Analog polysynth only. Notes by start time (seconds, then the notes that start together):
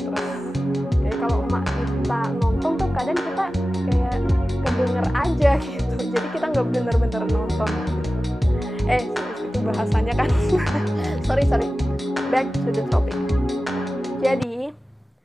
0.00 F#3 B3 C#4 G#4
0.53 F#3 B3 C#4 G#4
1.11 F#3 B3 C#4 G#4
1.66 F#3 B3 C#4 G#4
2.41 F#3 C#4 F4 A#4
2.98 F#3 C#4 F4 A#4
3.54 F#3 C#4 F4 A#4
4.11 F#3 C#4 F4 A#4
4.66 F#3 B3 D#4 A#4
5.41 F#3 B3 D#4 A#4
5.98 F#3 B3 D#4 A#4
6.53 F#3 B3 D#4 A#4
7.11 F#3 B3 D#4 A#4
7.66 F#3 B3 D#4 A#4
8.41 F#3 B3 D#4 G#4
8.98 F#3 B3 D#4 G#4
9.53 F#3 B3 D#4 G#4
10.11 F#3 B3 D#4 G#4
10.66 F#3 B3 D#4 G#4
11.41 F#3 B3 C#4 G#4
11.98 F#3 B3 C#4 G#4
12.54 F#3 B3 C#4 G#4
13.11 F#3 B3 C#4 G#4
13.66 F#3 B3 C#4 G#4